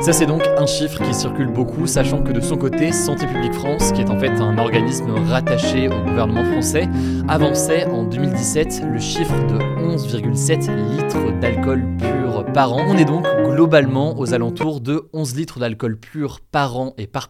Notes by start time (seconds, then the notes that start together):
0.08 D#3 D#4 F#4 C5
0.40 C#5
0.99 G#2 D#3 C4 F#4 C5
1.48 A#2
1.79 C3
1.95 C#3 F3 C4 C#4
2.26 C#4
2.43 F3
2.73 E4
2.88 G#2 F4
3.20 F#4
3.34 F3 G#4
3.65 A4
3.80 G2 G3 A#3 D4 A#4
4.11 D4
4.26 A2 F4
4.57 A#2 A4
4.72 C3 E3 E4 G4 A#4
5.02 B4
5.16 E3 C5
5.47 D5
5.62 F2 C4 D#4 G#4 D#5
5.91 C5
6.05 C4 G#4
6.36 F4
6.50 F2 D#4
6.80 C4
6.94 C3
7.23 C#3
7.39 D#3 D#4 F#4 C#5
7.70 C#5
7.86 F3
8.17 F#3
8.33 G#2 C4
8.66 F#4
8.82 D#3
9.15 G#4
9.29 C#3 G#3 F4 A#4
9.60 C5
9.77 G#3
10.23 C#3
10.54 F4
10.68 G#3 F4
10.98 G#4
11.14 F2 C4 D#4 A#4
11.45 C5
11.57 C4
12.01 A#2 G#3 D4 F#4
12.47 C3
12.77 D3 A#4
12.93 D#3 D#4 F#4 C5
13.24 C#5
13.38 D#4
13.83 A#2
14.28 F3
14.60 F#3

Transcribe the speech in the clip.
Ça c'est donc un chiffre qui circule beaucoup, sachant que de son côté, Santé publique France, qui est en fait un organisme rattaché au gouvernement français, avançait en 2017 le chiffre de 11,7 litres d'alcool pur par an. On est donc globalement aux alentours de 11 litres d'alcool pur par an et par